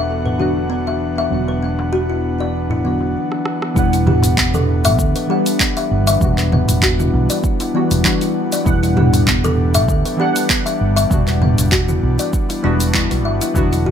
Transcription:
Already playing: E1 E3 B3 D4 F#4 F#5
0.26 B4, darbuka dum
0.38 D3 F#3 B3 D4 F#4
0.42 F#4
0.57 darbuka ka
0.70 B3
0.87 E5, darbuka tek
1.18 E5, darbuka ka
1.30 E1 D3 F#3 B3 D4
1.34 F#4
1.48 B4, darbuka tek
1.63 B3, darbuka ka
1.79 darbuka tek
1.93 F#4
2.10 E4
2.40 D5, darbuka ka, darbuka tek
2.70 E4, darbuka ka, darbuka tek, darbuka dum
2.84 D3 F#3 B3 D4 F#4
3.00 darbuka ka
3.32 cross-stick
3.46 cross-stick
3.62 cross-stick
3.74 E1 E3 G3 B3 D4 E4 F#5, kick, shaker
3.93 E4, open hi-hat, shaker
4.07 G4, mid tom, darbuka dum
4.23 open hi-hat, darbuka tek, darbuka dum, shaker
4.38 B3, kick, clap, shaker
4.49 G3
4.54 A4, mid tom, shaker
4.68 darbuka ka
4.84 E5, open hi-hat, darbuka ka, darbuka tek, darbuka dum, shaker
4.99 D2, kick, shaker
5.16 B4, open hi-hat, shaker
5.27 E3 G3 B3 D4 G4 F#5
5.46 open hi-hat, darbuka ka, shaker
5.60 B3, kick, clap, shaker
5.77 E5, open hi-hat, darbuka tek, shaker
5.91 G1
6.07 E5, open hi-hat, shaker
6.20 E1 E3 G3 B3 D4, kick, mid tom, shaker
6.24 F#4
6.38 B4, clap, open hi-hat, shaker
6.52 B3, mid tom, darbuka dum
6.68 E1, open hi-hat, darbuka tek, darbuka dum, shaker
6.82 F#4, kick, clap, shaker
7.00 E4, mid tom, shaker
7.14 B1
7.29 D5, open hi-hat, darbuka ka, shaker
7.44 kick, shaker
7.60 E4, open hi-hat, darbuka tek, shaker
7.74 E3 G3 B3 D4 F#4
7.91 E1, open hi-hat, darbuka ka, shaker
8.04 E3 G3 B3 D4 F#4, kick, clap, shaker
8.21 E4, open hi-hat, shaker
8.52 D5, open hi-hat, darbuka ka, shaker
8.64 E1 E3 G3 B3 D4 E4 F#5, kick, shaker
8.83 E4, open hi-hat, shaker
8.96 G4, mid tom, darbuka dum
9.13 open hi-hat, darbuka tek, darbuka dum, shaker
9.27 B3, kick, clap, shaker
9.44 A4, mid tom, shaker
9.58 darbuka ka
9.74 E5, open hi-hat, darbuka ka, darbuka tek, darbuka dum, shaker
9.88 D2, kick, shaker
10.05 B4, open hi-hat, shaker
10.17 E3 G3 B3 D4 G4
10.21 F#5
10.36 open hi-hat, darbuka ka, shaker
10.50 B3, kick, clap, shaker
10.66 E5, open hi-hat, darbuka tek, shaker
10.81 G1
10.96 E5, open hi-hat, shaker
11.09 E1 E3 G3 B3 D4 F#4, kick, mid tom, shaker
11.28 B4, clap, open hi-hat, shaker
11.41 B3, mid tom, darbuka dum
11.58 E1, open hi-hat, darbuka tek, darbuka dum, shaker
11.72 F#4, kick, clap, shaker
11.88 E4, mid tom, shaker
12.03 B1
12.19 D5, open hi-hat, darbuka ka, shaker
12.33 kick, shaker
12.49 E4, open hi-hat, darbuka tek, shaker
12.63 E1 E3 G3 B3 D4 F#4
12.80 open hi-hat, darbuka ka, shaker
12.93 E3 G3 B3 D4 E4 F#4, kick, clap, shaker
13.11 B1 B4, open hi-hat, shaker
13.25 G1 E5
13.41 E4, open hi-hat, darbuka ka, shaker
13.54 E1 D3 E3 F#3 B3 D4 E4 F#4, kick, shaker
13.68 B3
13.73 E4, open hi-hat, shaker
13.83 F#4, mid tom, darbuka dum

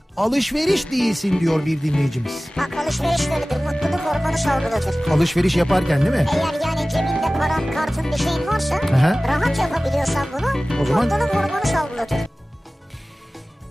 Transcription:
0.38 high conga, long guiro
0.68 D4 F#4 B4, high conga, short guiro
0.84 short guiro
0.99 D4 F#4 A4, high conga, long guiro
1.31 D4 F#4 A4, high conga, short guiro
1.47 D4 F#4 A4, short guiro
1.63 high conga, long guiro
1.93 C#4 E4 A4, high conga, short guiro
2.10 short guiro
2.25 B3 E4 G4, high conga, long guiro
2.56 B3 E4 G4, high conga, short guiro
2.72 B3 E4 G4, short guiro
2.88 B1, high conga, high timbale, long guiro
3.03 D4 F#4 B4
3.19 D4 F#4 D5, high conga, high timbale, short guiro
3.35 B4, high timbale, short guiro
3.51 D2 E5, high conga, high timbale, long guiro
3.56 D5
3.81 F#2 D4 F#4 A4, high conga, high timbale, short guiro
3.98 F#5, high timbale, short guiro
4.13 A1 E5, high conga, high timbale, long guiro
4.28 C#4 E4 A4
4.44 C#4 E4 A4 D5, high conga, high timbale, short guiro
4.60 C#5, high timbale, short guiro
4.76 E1 B4, high conga, high timbale, long guiro
5.06 G1 E4 G4 B4, high conga, high timbale, low timbale, short guiro
5.23 high timbale, short guiro
5.38 B1, high conga, high timbale, long guiro
5.53 D4 F#4 B4
5.69 D4 F#4 B4, high conga, high timbale, short guiro
5.85 D5, high timbale, short guiro
6.01 D2, high conga, high timbale, long guiro
6.32 F#2 D4 F#4 A4 C#5, high conga, high timbale, low timbale, short guiro
6.48 D5, high timbale, short guiro
6.64 A1 E5, high conga, high timbale, long guiro
6.79 C#4 E4 A4
6.94 C#4 E4 A4 G5, high conga, high timbale, short guiro
7.10 short guiro
7.16 low timbale
7.26 E1, high conga, low timbale, long guiro
7.36 low timbale
7.41 E5
7.56 A1 E4 G4 B4 G5, high conga, low timbale, short guiro
7.68 low timbale
7.73 short guiro
7.78 low timbale
7.88 B1, high conga, high timbale, long guiro
8.03 D4 F#4 B4
8.19 D4 F#4 B4, high conga, high timbale, short guiro
8.35 B4, high timbale, short guiro
8.51 D2 D5, high conga, high timbale, long guiro
8.82 F#2 D4 F#4 A4, high conga, high timbale, low timbale, short guiro
8.98 F#5, high timbale, short guiro
9.13 A1 F#5, high conga, high timbale, long guiro
9.19 E5
9.29 C#4 E4 A4
9.45 C#4 E4 A4 C#5, high conga, high timbale, short guiro
9.61 E5, high timbale, short guiro
9.76 E1 E5, high conga, high timbale, long guiro
10.07 G1 E4 G4 B4, high conga, high timbale, low timbale, short guiro
10.23 high timbale, short guiro
10.39 B1, high conga, high timbale, long guiro
10.54 D4 F#4 B4
10.70 D4 F#4 B4, high conga, high timbale, short guiro
10.86 B4, high timbale, short guiro
11.01 D2 D5, high conga, high timbale, long guiro
11.33 F#2 D4 F#4 A4, high conga, high timbale, low timbale, short guiro
11.49 F#5, high timbale, short guiro
11.64 A1 C#4 E4 A4 E5, low conga, high timbale, long guiro
12.11 A1 C#4 E4 A4 E5, low conga, high timbale, long guiro

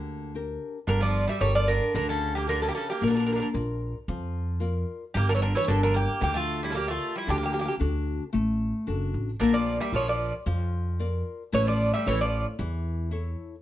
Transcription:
Already playing: D2 D3 A#3 G4
0.35 D4 G4 A#4
0.87 G1 D3 G3 A#4
1.01 F3 D5
1.27 G3 E5
1.40 G1 G3 G4 A4 A#4 C#5
1.55 F3 D5
1.68 D3 A#4
1.94 D2 D3 A#4
2.09 C#3 A4
2.35 A#3 G4
2.47 D3 G4 A4 A#4
2.62 C#3 A4
2.69 A#3 G4
2.75 C#3 A4
2.90 A#3 G4
3.01 A#1 A#3 A#4
3.07 D3 A#4
3.14 D3 A#4
3.19 D3
3.26 D3 A#4
3.33 D3 A#4
3.40 D3 A#4
3.54 A#1 F4 A#4 D5
4.08 F2 F3
4.60 F4 A#4 D5
5.14 G1 G3 A#3 G4
5.29 D3 A#4
5.35 E3 C#5
5.42 D3 A#4
5.55 E3 C#5
5.67 G1 D3 G4 A4 A#4 D5
5.83 D3 A#4
5.94 A#3 G4
6.21 D2 D3 A#3 G4
6.34 A3 F4
6.63 G3 E4
6.70 C#3 G4 A4
6.74 A#3 G4 A#4 D5
6.88 A3 F4
7.16 G3 E4
7.27 D2 D3 G4
7.38 A#3 G4
7.43 A#3 G4
7.53 A#3 G4
7.59 A#3 G4
7.65 A#3 G4
7.79 D2 D4 F#4 A4
8.33 A1 A3
8.87 F#1 D4 F#4 A4
9.14 A1
9.40 A#1 D3 A#3 A#4
9.54 F3 D5
9.80 G3 E5
9.93 A#1 F3 F4 A#4 C#5 D5
10.08 F3 D5
10.46 F2 F3
10.99 F4 A#4 D5
11.52 A1 E3 A3 C#5
11.67 F3 D5
11.94 G3 E5
12.06 A1 E3 E4 A4 C#5
12.21 F3 D5
12.59 E2 E3
13.11 E4 A4 C#5

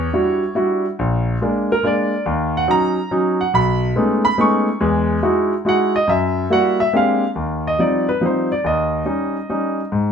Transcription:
Already playing: C#5
0.13 G3 D4 E4 F#4
0.55 G3 D4 E4 F#4
0.99 A#1
1.41 G#3 A#3 D4
1.72 A#4
1.83 G#3 A#3 D4 D5
2.26 D#2
2.57 F#5
2.68 F#3 C#4 D#4 A#5
3.11 F#3 C#4 D#4
3.41 F#5
3.54 B1 B5
3.96 G#3 A3 B3 C#4 D#4
4.25 B5
4.38 G#3 A3 B3 C#4 D#4 C#6
4.81 E2 G#3
5.22 G#3 D#4 E4 F#4
5.65 G#3 D#4 E4 F#4 F#5
5.96 D#5
6.08 F#2 E5
6.50 G3 A#3 E4 F#4 F#5
6.80 E5
6.93 G#3 A#3 C4 D4 G4 F5
7.35 D#2
7.67 D#5
7.79 F3 G3 C4 D#4 D5
8.09 B4
8.21 F3 G3 C4 D#4
8.26 C5
8.52 D5
8.64 D#2 D#5
9.05 G3 C#4 D#4
9.50 G3 C#4 D#4
9.92 G#2

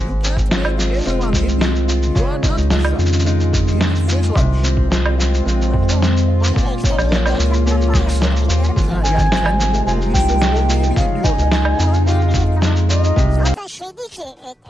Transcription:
Already playing: G#1 G#2 D#3 G#3 C4 F4
0.23 C4, cabasa
0.37 kick, cabasa
0.51 G#3 C4 F4, snare, cabasa
0.65 low woodblock
0.78 F4, snare, cabasa
0.94 cabasa
0.96 cabasa
0.98 cabasa
1.00 cabasa
1.03 cabasa
1.05 F1 G#3 C4 F4, cabasa
1.07 cabasa
1.21 cabasa
1.33 C2, kick, cabasa
1.48 cabasa
1.61 G#3, snare, cabasa
1.76 cabasa
1.88 F4, cabasa
2.03 cabasa
2.15 C#3 C#4, kick, cabasa
2.42 D#4, kick, cabasa
2.57 C#2, cabasa
2.70 G#3 D#4 F4, snare, cabasa
2.85 low woodblock
2.98 F2 F4, cabasa
3.06 cabasa
3.13 cabasa
3.19 cabasa
3.25 G#3 D#4 F4, cabasa
3.40 cabasa
3.53 kick, cabasa
3.68 cabasa
3.80 G#3, snare, cabasa
3.95 cabasa
4.07 F4, cabasa
4.23 cabasa
4.35 C2 C3 G#3 C4 F4, kick, cabasa
4.63 C4, cabasa
4.77 kick
4.90 G#3 C4 F4, snare, cabasa
5.06 low woodblock
5.18 F4, snare, cabasa
5.34 cabasa
5.45 A#1 G#3 C4 F4, cabasa
5.61 cabasa
5.74 F2, kick
5.89 cabasa
6.00 G#3, snare, cabasa
6.17 cabasa
6.28 F4
6.44 cabasa
6.56 A#2 C#3 F3 A#3, kick, cabasa
6.83 C#4, kick, cabasa
6.98 A#1, cabasa, low woodblock
7.11 A#3 C#4 F4, snare, cabasa
7.26 cabasa, low woodblock
7.33 snare
7.38 C#2 F4, cabasa
7.53 cabasa
7.66 A#3 C#4 F4, cabasa
7.81 cabasa
7.94 kick, snare, cabasa
8.09 cabasa
8.11 cabasa
8.13 cabasa
8.15 cabasa
8.18 cabasa
8.20 A#3, snare, cabasa
8.22 cabasa
8.36 cabasa
8.48 D#2 F4, cabasa
8.64 cabasa
8.76 G#1 G#2 C3 G#3 D#4, kick, cabasa
9.03 C4 G#5, cabasa
9.18 kick, cabasa
9.31 G#3 C4 F4, snare, cabasa
9.46 low woodblock
9.59 F4, snare, cabasa
9.74 cabasa
9.86 F1 G#3 C4 F4 G#5, cabasa
10.01 cabasa
10.13 C2 G5, kick, cabasa
10.28 cabasa
10.41 G#3, snare, cabasa
10.56 cabasa
10.68 F4, cabasa
10.83 cabasa
10.96 C#3 G#3 F5, kick, cabasa
11.23 D#4 G#5, kick, cabasa
11.38 C#2, cabasa
11.51 G#3 D#4 F4, snare, cabasa
11.65 low woodblock
11.79 F2 F4, cabasa
11.93 cabasa
12.06 G#3 D#4 F4 F5, cabasa
12.21 cabasa
12.30 kick, cabasa
12.34 cabasa
12.39 cabasa
12.61 G#3, snare, cabasa
12.76 cabasa
12.89 F4 D#5, cabasa
13.04 cabasa
13.16 C2 C3 F3 G#3, kick, cabasa
13.44 C4 F5, cabasa

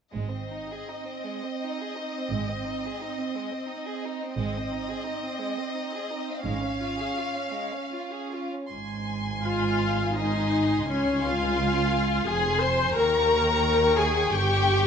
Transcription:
0.12 G#1 G#2 G#3 C4 D#5
0.30 C4
0.50 D#4
0.68 G#4
0.86 D#4
1.05 C4
1.24 G#3
1.42 C4
1.60 D#4
1.79 G#4
1.97 D#4
2.13 C4
2.30 G#1 G#2 G#3
2.49 C4
2.66 D#4
2.83 G#4
3.00 D#4
3.17 C4
3.33 G#3
3.51 C4
3.68 D#4
3.86 G#4
4.03 D#4
4.20 C4
4.36 G#1 G#2 G#3 C4 D#5
4.54 C4
4.72 D#4
4.88 G#4
5.05 D#4
5.22 C4
5.39 G#3
5.57 C4
5.75 D#4
5.92 G#4
6.10 D#4
6.28 C4
6.44 G#1 G#2 G#3 C#4 F5
6.61 C#4
6.79 F4
6.98 G#4
7.16 F4
7.34 C#4
7.52 G#3
7.70 C#4
7.92 F4
8.10 G#4
8.29 F4
8.51 C#4
8.70 G#1 G#2 G#5 C6
9.44 F4 F5
10.17 D#4 D#5 G#5 C6
10.88 C#2 C#4 C#5 G#5 C6
11.23 F4 F5
12.26 F1 F2 G#4 G#5 C6
12.60 C5 C6
12.94 D#2 A#4 G5 A#5 C#6
13.97 G#4 G#5
14.31 G1 G2 G4 G5 C#6

